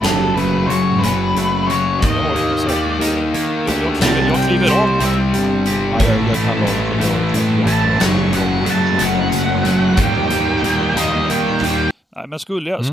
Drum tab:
HH |xxxxxx|xxxxxx|xxxxxx|xxxxxx|
SD |o-----|------|o-----|------|
BD |------|o-----|------|o-----|

HH |xxxxxx|xxxxxx|
SD |o-----|------|
BD |------|o-----|